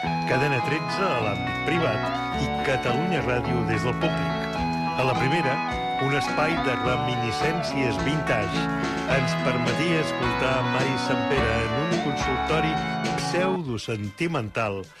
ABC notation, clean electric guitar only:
X:1
M:4/4
L:1/8
Q:1/4=106
K:E
V:1 name="Clean electric guitar"
E,, E, G, B, B,, F C B, | =D, D, A, C, A, F C A, | E,, E, G, B, B,, F C B, | =D, D, A, C, A, F C A, |
[E,,B,,E,G,B,G]4 [B,,F,B,CF]4 | [=D,A,=DF]3 [C,E,A,CF]4- [C,E,A,CF] |]